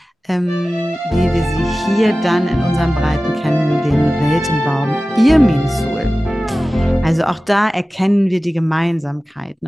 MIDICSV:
0, 0, Header, 1, 5, 480
1, 0, Start_track
1, 0, Key_signature, -1, "major"
1, 0, Tempo, 467290
1, 1133, Time_signature, 3, 2, 24, 8
1, 5452, Tempo, 475059
1, 8732, End_track
2, 0, Start_track
2, 0, Title_t, "Violin section"
2, 0, Program_c, 0, 48
2, 490, Note_on_c, 0, 74, 70
2, 665, Note_off_c, 0, 74, 0
2, 710, Note_on_c, 0, 76, 77
2, 942, Note_off_c, 0, 76, 0
2, 965, Note_on_c, 0, 77, 79
2, 1160, Note_off_c, 0, 77, 0
2, 1191, Note_on_c, 0, 77, 77
2, 1412, Note_off_c, 0, 77, 0
2, 1440, Note_on_c, 0, 81, 70
2, 2125, Note_off_c, 0, 81, 0
2, 2136, Note_on_c, 0, 79, 74
2, 2382, Note_off_c, 0, 79, 0
2, 2391, Note_on_c, 0, 77, 64
2, 2596, Note_off_c, 0, 77, 0
2, 2606, Note_on_c, 0, 79, 77
2, 2837, Note_off_c, 0, 79, 0
2, 2865, Note_on_c, 0, 77, 65
2, 3068, Note_on_c, 0, 74, 76
2, 3072, Note_off_c, 0, 77, 0
2, 3311, Note_off_c, 0, 74, 0
2, 3324, Note_on_c, 0, 74, 72
2, 3421, Note_off_c, 0, 74, 0
2, 3554, Note_on_c, 0, 76, 82
2, 3789, Note_off_c, 0, 76, 0
2, 3806, Note_on_c, 0, 77, 67
2, 4016, Note_off_c, 0, 77, 0
2, 4028, Note_on_c, 0, 77, 77
2, 4263, Note_off_c, 0, 77, 0
2, 4284, Note_on_c, 0, 81, 95
2, 4893, Note_off_c, 0, 81, 0
2, 4906, Note_on_c, 0, 81, 46
2, 4955, Note_on_c, 0, 79, 90
2, 4965, Note_off_c, 0, 81, 0
2, 5223, Note_off_c, 0, 79, 0
2, 5236, Note_on_c, 0, 79, 70
2, 5438, Note_off_c, 0, 79, 0
2, 5454, Note_on_c, 0, 77, 81
2, 6679, Note_off_c, 0, 77, 0
2, 6896, Note_on_c, 0, 77, 52
2, 7142, Note_off_c, 0, 77, 0
2, 8732, End_track
3, 0, Start_track
3, 0, Title_t, "Trumpet"
3, 0, Program_c, 1, 56
3, 1139, Note_on_c, 1, 69, 86
3, 1619, Note_on_c, 1, 65, 75
3, 1635, Note_off_c, 1, 69, 0
3, 4008, Note_on_c, 1, 69, 103
3, 4024, Note_off_c, 1, 65, 0
3, 4962, Note_on_c, 1, 67, 76
3, 4977, Note_off_c, 1, 69, 0
3, 6154, Note_off_c, 1, 67, 0
3, 6402, Note_on_c, 1, 69, 82
3, 6860, Note_off_c, 1, 69, 0
3, 6925, Note_on_c, 1, 69, 60
3, 7158, Note_off_c, 1, 69, 0
3, 8732, End_track
4, 0, Start_track
4, 0, Title_t, "Nylon-string guitar"
4, 0, Program_c, 2, 24
4, 1131, Note_on_c, 2, 41, 55
4, 1134, Note_on_c, 2, 48, 46
4, 1135, Note_on_c, 2, 57, 55
4, 1136, Note_on_c, 2, 53, 55
4, 1145, Note_on_c, 2, 65, 60
4, 1146, Note_on_c, 2, 60, 54
4, 1292, Note_off_c, 2, 41, 0
4, 1293, Note_off_c, 2, 48, 0
4, 1294, Note_off_c, 2, 57, 0
4, 1295, Note_off_c, 2, 53, 0
4, 1299, Note_off_c, 2, 60, 0
4, 1299, Note_off_c, 2, 65, 0
4, 1610, Note_on_c, 2, 53, 43
4, 1618, Note_on_c, 2, 57, 55
4, 1626, Note_on_c, 2, 60, 55
4, 1628, Note_on_c, 2, 65, 56
4, 1774, Note_off_c, 2, 53, 0
4, 1778, Note_off_c, 2, 57, 0
4, 1782, Note_off_c, 2, 60, 0
4, 1783, Note_off_c, 2, 65, 0
4, 1878, Note_on_c, 2, 53, 33
4, 1884, Note_on_c, 2, 60, 38
4, 1886, Note_on_c, 2, 57, 41
4, 1888, Note_on_c, 2, 65, 44
4, 2013, Note_off_c, 2, 53, 0
4, 2016, Note_off_c, 2, 60, 0
4, 2017, Note_off_c, 2, 57, 0
4, 2018, Note_off_c, 2, 65, 0
4, 2103, Note_on_c, 2, 53, 47
4, 2110, Note_on_c, 2, 57, 51
4, 2115, Note_on_c, 2, 60, 50
4, 2123, Note_on_c, 2, 65, 51
4, 2260, Note_off_c, 2, 53, 0
4, 2264, Note_off_c, 2, 57, 0
4, 2267, Note_off_c, 2, 60, 0
4, 2270, Note_off_c, 2, 65, 0
4, 2352, Note_on_c, 2, 53, 46
4, 2358, Note_on_c, 2, 57, 46
4, 2365, Note_on_c, 2, 60, 38
4, 2369, Note_on_c, 2, 65, 50
4, 2490, Note_off_c, 2, 53, 0
4, 2493, Note_off_c, 2, 57, 0
4, 2496, Note_off_c, 2, 60, 0
4, 2498, Note_off_c, 2, 65, 0
4, 2579, Note_on_c, 2, 41, 62
4, 2587, Note_on_c, 2, 53, 63
4, 2588, Note_on_c, 2, 48, 72
4, 2595, Note_on_c, 2, 65, 62
4, 2596, Note_on_c, 2, 60, 74
4, 2598, Note_on_c, 2, 57, 52
4, 2737, Note_off_c, 2, 41, 0
4, 2741, Note_off_c, 2, 53, 0
4, 2742, Note_off_c, 2, 48, 0
4, 2745, Note_off_c, 2, 65, 0
4, 2746, Note_off_c, 2, 60, 0
4, 2747, Note_off_c, 2, 57, 0
4, 3054, Note_on_c, 2, 53, 53
4, 3061, Note_on_c, 2, 57, 50
4, 3069, Note_on_c, 2, 60, 58
4, 3074, Note_on_c, 2, 65, 64
4, 3213, Note_off_c, 2, 53, 0
4, 3217, Note_off_c, 2, 57, 0
4, 3220, Note_off_c, 2, 60, 0
4, 3223, Note_off_c, 2, 65, 0
4, 3313, Note_on_c, 2, 53, 37
4, 3324, Note_on_c, 2, 57, 47
4, 3331, Note_on_c, 2, 60, 47
4, 3332, Note_on_c, 2, 65, 51
4, 3448, Note_off_c, 2, 53, 0
4, 3453, Note_off_c, 2, 57, 0
4, 3457, Note_off_c, 2, 60, 0
4, 3457, Note_off_c, 2, 65, 0
4, 3531, Note_on_c, 2, 53, 52
4, 3533, Note_on_c, 2, 57, 58
4, 3540, Note_on_c, 2, 60, 49
4, 3542, Note_on_c, 2, 65, 59
4, 3691, Note_off_c, 2, 53, 0
4, 3693, Note_off_c, 2, 57, 0
4, 3696, Note_off_c, 2, 60, 0
4, 3697, Note_off_c, 2, 65, 0
4, 3790, Note_on_c, 2, 53, 46
4, 3790, Note_on_c, 2, 57, 55
4, 3798, Note_on_c, 2, 60, 46
4, 3799, Note_on_c, 2, 65, 55
4, 3925, Note_off_c, 2, 53, 0
4, 3925, Note_off_c, 2, 57, 0
4, 3929, Note_off_c, 2, 60, 0
4, 3929, Note_off_c, 2, 65, 0
4, 4022, Note_on_c, 2, 53, 81
4, 4023, Note_on_c, 2, 41, 72
4, 4024, Note_on_c, 2, 57, 80
4, 4027, Note_on_c, 2, 48, 69
4, 4030, Note_on_c, 2, 67, 73
4, 4032, Note_on_c, 2, 60, 71
4, 4174, Note_off_c, 2, 41, 0
4, 4174, Note_off_c, 2, 53, 0
4, 4175, Note_off_c, 2, 57, 0
4, 4176, Note_off_c, 2, 48, 0
4, 4178, Note_off_c, 2, 67, 0
4, 4179, Note_off_c, 2, 60, 0
4, 4484, Note_on_c, 2, 53, 54
4, 4494, Note_on_c, 2, 57, 59
4, 4501, Note_on_c, 2, 60, 53
4, 4506, Note_on_c, 2, 67, 60
4, 4644, Note_off_c, 2, 53, 0
4, 4649, Note_off_c, 2, 57, 0
4, 4652, Note_off_c, 2, 60, 0
4, 4655, Note_off_c, 2, 67, 0
4, 4745, Note_on_c, 2, 53, 38
4, 4745, Note_on_c, 2, 57, 38
4, 4757, Note_on_c, 2, 60, 40
4, 4762, Note_on_c, 2, 67, 49
4, 4879, Note_off_c, 2, 53, 0
4, 4879, Note_off_c, 2, 57, 0
4, 4885, Note_off_c, 2, 60, 0
4, 4888, Note_off_c, 2, 67, 0
4, 4961, Note_on_c, 2, 53, 53
4, 4965, Note_on_c, 2, 57, 52
4, 4976, Note_on_c, 2, 60, 51
4, 4980, Note_on_c, 2, 67, 52
4, 5122, Note_off_c, 2, 53, 0
4, 5124, Note_off_c, 2, 57, 0
4, 5129, Note_off_c, 2, 60, 0
4, 5131, Note_off_c, 2, 67, 0
4, 5224, Note_on_c, 2, 53, 45
4, 5226, Note_on_c, 2, 57, 55
4, 5240, Note_on_c, 2, 60, 44
4, 5241, Note_on_c, 2, 67, 48
4, 5359, Note_off_c, 2, 53, 0
4, 5360, Note_off_c, 2, 57, 0
4, 5367, Note_off_c, 2, 60, 0
4, 5368, Note_off_c, 2, 67, 0
4, 5427, Note_on_c, 2, 53, 57
4, 5428, Note_on_c, 2, 41, 66
4, 5435, Note_on_c, 2, 48, 51
4, 5435, Note_on_c, 2, 57, 67
4, 5437, Note_on_c, 2, 60, 61
4, 5440, Note_on_c, 2, 67, 73
4, 5595, Note_off_c, 2, 41, 0
4, 5595, Note_off_c, 2, 53, 0
4, 5598, Note_off_c, 2, 48, 0
4, 5598, Note_off_c, 2, 57, 0
4, 5599, Note_off_c, 2, 60, 0
4, 5601, Note_off_c, 2, 67, 0
4, 5917, Note_on_c, 2, 53, 46
4, 5923, Note_on_c, 2, 57, 56
4, 5928, Note_on_c, 2, 60, 64
4, 5934, Note_on_c, 2, 67, 56
4, 6080, Note_off_c, 2, 53, 0
4, 6083, Note_off_c, 2, 57, 0
4, 6085, Note_off_c, 2, 60, 0
4, 6088, Note_off_c, 2, 67, 0
4, 6177, Note_on_c, 2, 53, 44
4, 6186, Note_on_c, 2, 57, 44
4, 6189, Note_on_c, 2, 67, 47
4, 6191, Note_on_c, 2, 60, 46
4, 6317, Note_off_c, 2, 53, 0
4, 6321, Note_off_c, 2, 57, 0
4, 6323, Note_off_c, 2, 67, 0
4, 6324, Note_off_c, 2, 60, 0
4, 6400, Note_on_c, 2, 53, 54
4, 6400, Note_on_c, 2, 57, 59
4, 6401, Note_on_c, 2, 60, 53
4, 6411, Note_on_c, 2, 67, 55
4, 6565, Note_off_c, 2, 53, 0
4, 6565, Note_off_c, 2, 57, 0
4, 6566, Note_off_c, 2, 60, 0
4, 6571, Note_off_c, 2, 67, 0
4, 6652, Note_on_c, 2, 53, 49
4, 6661, Note_on_c, 2, 57, 51
4, 6661, Note_on_c, 2, 60, 46
4, 6666, Note_on_c, 2, 67, 58
4, 6798, Note_off_c, 2, 53, 0
4, 6802, Note_off_c, 2, 60, 0
4, 6803, Note_off_c, 2, 57, 0
4, 6805, Note_off_c, 2, 67, 0
4, 6871, Note_on_c, 2, 41, 59
4, 6875, Note_on_c, 2, 48, 64
4, 6881, Note_on_c, 2, 53, 73
4, 6887, Note_on_c, 2, 57, 72
4, 6891, Note_on_c, 2, 67, 65
4, 6897, Note_on_c, 2, 60, 66
4, 7096, Note_off_c, 2, 41, 0
4, 7098, Note_off_c, 2, 48, 0
4, 7101, Note_off_c, 2, 53, 0
4, 7104, Note_off_c, 2, 57, 0
4, 7106, Note_off_c, 2, 67, 0
4, 7109, Note_off_c, 2, 60, 0
4, 8732, End_track
5, 0, Start_track
5, 0, Title_t, "Upright bass"
5, 0, Program_c, 3, 32
5, 1141, Note_on_c, 3, 29, 68
5, 1770, Note_off_c, 3, 29, 0
5, 2590, Note_on_c, 3, 36, 87
5, 3209, Note_off_c, 3, 36, 0
5, 4005, Note_on_c, 3, 29, 81
5, 4629, Note_off_c, 3, 29, 0
5, 5435, Note_on_c, 3, 36, 91
5, 5921, Note_off_c, 3, 36, 0
5, 6182, Note_on_c, 3, 33, 77
5, 6385, Note_off_c, 3, 33, 0
5, 6414, Note_on_c, 3, 31, 70
5, 6652, Note_off_c, 3, 31, 0
5, 6681, Note_on_c, 3, 29, 67
5, 6880, Note_off_c, 3, 29, 0
5, 6914, Note_on_c, 3, 29, 72
5, 7152, Note_off_c, 3, 29, 0
5, 8732, End_track
0, 0, End_of_file